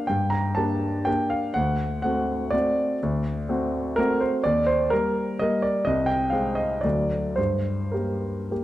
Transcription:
grand piano
0.07 G2 G5
0.30 A#5
0.55 A#3 D4 G4 A5
1.05 A#3 D4 G4 G5
1.30 F5
1.54 D2 F#5
2.02 A3 C4 F#4 F#5
2.51 A3 C4 F#4 D5
3.03 D2
3.49 A3 C4 F#4
3.96 A3 C4 F#4 A#4
4.20 C5
4.44 D#2 D5
4.66 C5
4.90 G3 A#3 A#4
5.39 G3 A#3 A#4 D#5
5.62 D5
5.85 C2 D#5
6.06 G5
6.30 G#3 C4 G#4 F5
6.55 D#5
6.81 D2 F#3 A3 A4 D5
7.36 G2 C5
7.92 G3 A#3 G4 A#4
8.51 G3 A#3 G4

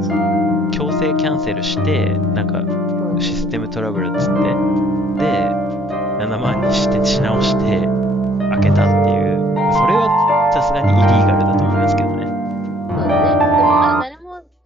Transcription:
harp
Already playing: G2 F3 F4 B4 G5
0.10 D#4 G4 F5
0.48 F3
0.88 D#4 F4 D#5
1.31 F3
1.76 G2 G4 D#5
2.22 F3
2.67 D4 F4 D5
3.11 F3
3.53 D4
3.94 F3 A#4
4.14 C2 D5
4.19 D#3
4.25 G3
4.30 D4
4.35 D#4 G4 C5
5.17 C5 D5 F5
5.90 G4 C5 D#5
6.42 C2 C5
6.47 D#3
6.52 A3
6.57 F4
6.62 G4 A4 D5
7.14 C2
7.19 D#3
7.24 A3
7.29 F4
7.33 G4 A4 C5
8.40 D#5
8.57 G2
8.61 D3
8.67 A#3
8.72 A4
8.77 A#4 D5 F5
9.56 F5 G5 A#5
9.75 C6
9.94 A5
10.11 A#5
10.28 D5 F5 A5
10.82 G2 F5
10.87 D#3
10.92 A#3
10.97 F4
11.02 A#4 D#5 G5
11.54 G2
11.58 D#3
11.63 A#3
11.68 F4
11.74 A#4 F5
12.89 F2
12.94 D#3
12.99 A3
13.04 D4
13.09 D5 D#5 G5
13.40 A5
13.54 A#5
13.63 C6
13.70 D6
13.77 D#6
13.84 F6
13.92 D#6

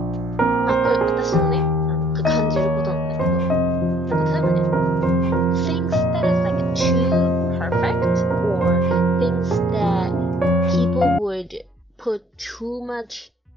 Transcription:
grand piano
Already playing: A#1
0.39 A#3 C4 A#4
0.69 C5
0.85 A#4
1.01 G#4
1.32 D#2 G4
2.25 A#3 D#4 D#5
2.56 C#5
3.19 F2 C5
3.50 C3 D#5
3.82 F3
4.11 D#3 A#4
4.43 F3 C5
4.73 C3 A#4
5.03 F2 C5
5.32 F3 A#4
5.65 C3
5.92 A#2 D#5
6.23 F3 C#5
6.53 C3
6.80 F2 C5
7.12 F3 D#5
7.44 C3
7.72 A#2 A#4
8.02 F3 C5
8.30 C3 A#4
8.61 F2 C5
8.91 F3 A#4
9.23 C3
9.51 A#2 G#4
9.82 F3
10.13 C3
10.41 F2 C#5
10.73 F3
11.01 C#3 F5

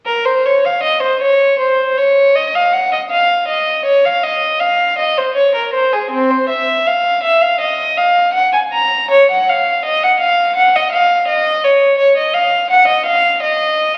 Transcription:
violin
0.06 A#4
0.25 C5
0.46 C#5
0.65 F5
0.83 D#5
1.03 C5
1.22 C#5
1.59 C5
1.98 C#5
2.36 D#5
2.55 F5
2.73 F#5
2.93 D#5
3.11 F5
3.48 D#5
3.86 C#5
4.05 F5
4.23 D#5
4.60 F5
4.99 D#5
5.18 C5
5.35 C#5
5.55 A#4
5.74 C5
5.93 G#4
6.11 C4
6.30 C5
6.49 E5
6.87 F5
7.23 E5
7.41 F5
7.61 D#5
7.97 F5
8.33 F#5
8.53 G#5
8.73 A#5
9.11 C#5
9.31 F#5
9.49 F5
9.85 D#5
10.03 F#5
10.20 F5
10.56 F#5
10.75 D#5
10.92 F5
11.28 D#5
11.64 C#5
11.98 C#5
12.18 D#5
12.34 F5
12.71 F#5
12.88 D#5
13.06 F5
13.43 D#5

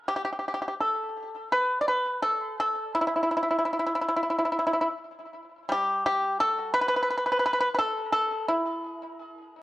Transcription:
pipa
0.08 G4
0.16 G4
0.25 G4
0.33 G4
0.39 G4
0.48 G4
0.54 G4
0.62 G4
0.68 G4
0.80 A4
1.52 B4
1.81 D5
1.88 B4
2.23 A4
2.60 A4
2.95 E4
3.01 E4
3.07 E4
3.16 E4
3.23 E4
3.31 E4
3.37 E4
3.43 E4
3.50 E4
3.58 E4
3.65 E4
3.73 E4
3.79 E4
3.86 E4
3.95 E4
4.01 E4
4.08 E4
4.16 E4
4.23 E4
4.30 E4
4.38 E4
4.45 E4
4.52 E4
4.59 E4
4.67 E4
4.73 E4
4.81 E4
5.69 G3 G4
6.06 G4
6.40 A4
6.74 B4
6.81 B4
6.88 B4
6.96 B4
7.03 B4
7.11 B4
7.18 B4
7.26 B4
7.32 B4
7.40 B4
7.46 B4
7.53 B4
7.61 B4
7.75 B4
7.79 A4
8.13 A4
8.48 E4

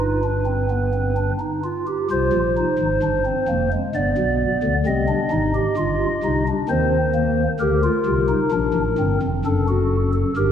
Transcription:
pipe organ
Already playing: G1 G2 B4
0.00 D#4
0.23 D4
0.46 C4
0.70 B3
0.94 C4
1.17 D4
1.40 D#4
1.64 F4
1.87 G4
2.11 C2 C3 F4 C5
2.33 A#1 A#2
2.57 D#4
2.79 G#1 G#2
3.03 G1 G2 D4
3.25 C4
3.48 F1 F2 A#3
3.73 G#3
3.95 G1 G2 B3 D5
4.18 B1 B2
4.63 D2 D3
4.86 C2 C3 C4 D#5
5.08 D4
5.31 G#1 G#2 D#4
5.55 G4
5.77 G1 G2 F4
6.24 C2 C3 D#4
6.47 D4
6.69 D#2 D#3 C4 C5
7.15 A#3
7.60 D2 D3 G4 A#4
7.84 F4
8.06 C2 C3
8.29 D#4
8.52 A#1 A#2 D4
8.74 A1 A2
8.98 G1 G2 C4
9.22 F1 F2
9.45 F#1 F#2 D4 A4
9.68 F#4
10.13 A4
10.37 G1 G2 G4 A#4

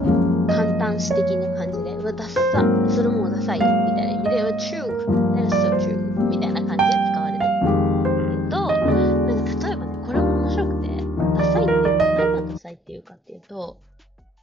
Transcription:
grand piano
Already playing: C#4
0.03 F#2 F3 G#3
0.09 A#3
0.49 D#5
1.11 C#5
1.73 G#4
2.36 C5
2.53 G#2 F#3 A#3
2.57 C4 A#4
3.57 F#3 G#3 A#3 F5
4.26 D#5
4.89 A#4
5.08 G2 F3
5.13 A#3
5.52 D5
5.72 C5
6.17 G3 A#3 C4
6.79 G5
7.40 F5
7.61 F2 D#3 G#3
7.67 G4
8.05 C5
8.69 D#5
8.82 E2 D3
8.88 G#3 D5
8.92 F#4
10.13 D#2 G3 D4 F4
11.17 D#3 F3 D#4
11.39 D5
11.55 F4
11.68 A#4
11.85 D5
12.00 D#5
12.19 A#4

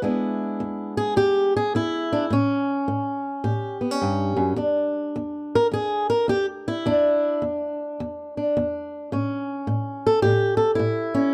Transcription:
steel-string acoustic guitar
0.02 E2 G#3 B3 D4 E4
0.60 E2
0.97 G#4
1.16 E2 G4
1.57 G#4
1.75 E2 E4
2.13 D4
2.30 A2 C#4
2.88 A2
3.44 A2 G4
3.81 B3
3.91 C#4
4.02 G2
4.37 F#2
4.56 E2 D4
5.16 E2
5.55 A#4
5.72 E2 G#4
6.10 A#4
6.28 E2 G4
6.68 E4
6.86 E2 D4
7.42 E2
8.00 E2
8.37 D4
8.57 E2
9.12 A2 C#4
9.67 A2
10.07 A4
10.22 A2 G4
10.57 A4
10.75 A2 E4
11.14 C#4

